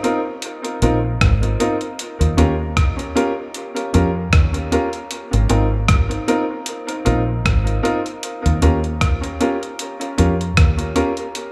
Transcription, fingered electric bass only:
0.82 1.16 A#1 medium
1.21 1.55 G#1 medium
2.21 2.36 D#2 medium
2.38 3.06 D#2 medium
3.95 4.28 F2 medium
4.33 4.67 D#2 medium
5.33 5.48 G#1 medium
5.50 6.18 G#1 medium
7.07 7.40 A#1 medium
7.46 7.79 G#1 medium
8.46 8.60 D#2 medium
8.63 9.31 D#2 medium
10.19 10.53 F2 medium
10.58 10.92 D#2 medium

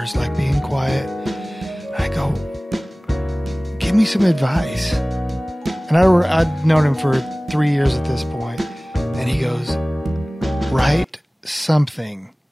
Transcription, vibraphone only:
0.00 0.49 G#5 loud
0.54 1.59 F#5 medium
1.64 1.75 D#5 medium
1.76 1.82 D#5 soft
1.83 2.88 C#5 medium
4.21 4.37 D#5 medium
4.39 4.95 D#5 medium
4.94 5.56 F#5 medium
5.62 5.67 G#5 medium
5.69 6.43 F#5 medium
6.41 6.97 G#5 medium
6.96 7.46 F#5 medium
7.52 7.85 F#5 medium
7.89 10.03 G5 medium
10.44 10.77 G5 medium
10.81 11.04 F#5 loud

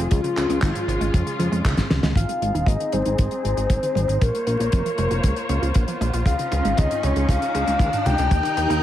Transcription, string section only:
0.11 2.14 G#3 medium
0.11 2.14 C#4 medium
0.11 2.14 F4 medium
2.16 4.19 C4 medium
2.16 4.19 D#4 medium
2.16 4.19 G#4 medium
4.21 6.24 A#3 medium
4.21 8.27 F4 medium
4.21 6.24 C5 medium
4.21 6.24 C#5 medium
6.26 8.29 C#4 medium
6.26 8.83 D#4 medium
8.32 8.83 D#3 medium
8.32 8.83 G4 medium
8.32 8.83 A#4 medium

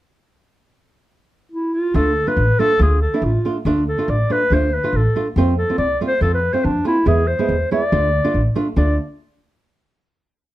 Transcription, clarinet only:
1.52 1.75 E4 medium
1.74 1.97 F4 medium
1.95 2.29 A4 medium
2.28 2.61 B4 medium
2.60 2.81 A4 loud
2.82 3.01 G#4 medium
3.02 3.25 A4 medium
3.24 3.56 F4 medium
3.88 4.11 A4 medium
4.10 4.33 D5 medium
4.32 4.55 B4 medium
4.54 4.76 C5 medium
4.74 4.98 B4 medium
4.96 5.27 A4 medium
5.58 5.78 A4 medium
5.78 5.99 D5 medium
6.08 6.21 C5 medium
6.22 6.32 A4 medium
6.34 6.55 B4 medium
6.53 6.66 C5 medium
6.65 6.86 D4 medium
6.87 7.09 E4 medium
7.07 7.29 G#4 medium
7.28 7.71 C5 medium
7.72 8.52 D5 medium
8.77 8.97 D5 medium

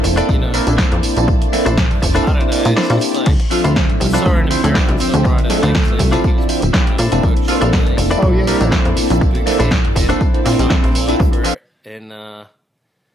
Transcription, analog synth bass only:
0.04 0.22 F1 loud
0.29 0.60 A#1 medium
0.67 0.83 A#1 medium
0.92 1.00 F2 loud
1.03 1.14 A#1 soft
1.17 1.47 A#1 loud
1.66 1.92 A#1 medium
1.91 1.99 G2 loud
2.03 2.20 F1 loud
2.65 2.73 A#2 medium
2.90 2.98 A#2 loud
3.27 3.36 D2 loud
3.65 3.91 D2 loud
3.89 3.97 A2 loud
4.01 4.18 C2 medium
4.26 4.57 D2 medium
4.64 4.80 D2 medium
4.89 4.96 C2 loud
5.00 5.11 D2 soft
5.13 5.44 D2 loud
5.63 5.89 D2 loud
5.88 5.96 A2 medium
5.99 6.17 C2 medium
6.63 6.70 D1 medium
6.99 7.08 A#2 medium
7.12 7.20 F1 medium
7.23 7.32 A#1 loud
7.62 7.88 A#1 loud
7.86 7.94 G2 medium
7.98 8.15 F1 medium
8.22 8.54 A#1 medium
8.61 8.77 A#1 medium
8.85 8.93 F2 loud
8.97 9.08 A#1 soft
9.10 9.41 A#1 loud
9.60 9.86 A#1 medium
9.85 9.92 G2 loud
9.96 10.13 F1 loud
10.46 10.55 A#2 loud
10.59 10.67 A#1 medium
10.84 11.14 A#1 medium
11.20 11.29 D2 loud

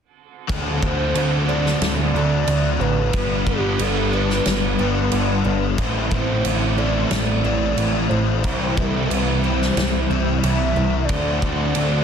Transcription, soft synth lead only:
0.82 1.49 C5 loud
1.48 1.81 D5 medium
1.82 2.82 D5 loud
2.80 3.47 B4 loud
3.48 3.83 G4 medium
3.82 4.15 A4 medium
4.14 5.46 B4 loud
6.13 6.79 C5 medium
6.78 7.10 D5 medium
8.09 8.77 C5 medium
8.75 9.10 A4 medium
9.08 9.43 B4 medium
9.42 10.06 C5 medium
10.07 10.40 C5 medium
10.39 11.06 E5 loud
11.05 12.04 D5 loud

